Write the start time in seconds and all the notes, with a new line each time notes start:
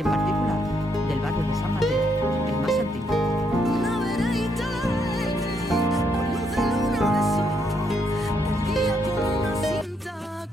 0.05 G#1 G#2 C3 D#3 G#3 C4 D#4 G#4
0.70 G#1
0.94 G#4
1.36 G#1
1.82 C5
2.22 D#2 G#3 C4 D#4 G#4
2.68 C5
3.08 G#1 G#3 C4 D#4 G#4 A#4
3.51 A#1 A#2 F3 A#3 C4 D4 F4
4.18 A#1
4.83 A#1 C5
5.26 D5
5.70 F2 A#3 C4 D4 F4 F5
6.14 G5
6.57 G1 A#3 C4 D4 F4 G#5
6.99 G#1 G#2 D#3 G#3 C4 D#4 G#4
7.65 G#1
7.90 G#4
8.30 G#1
8.76 C5
9.16 G#3 C4 D#4 A#4
9.63 D#5